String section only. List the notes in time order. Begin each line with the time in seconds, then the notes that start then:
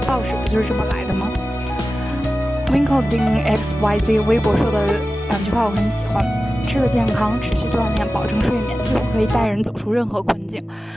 Already playing: B4 D#5 F#5 D#6
2.68 A4 E5 D6
6.21 B4 D#5 D#6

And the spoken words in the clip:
暴食不就是这么来的吗？Winkleding X Y Z 微博说的两句话我很喜欢：吃的健康，持续锻炼，保证睡眠，几乎可以带人走出任何困境。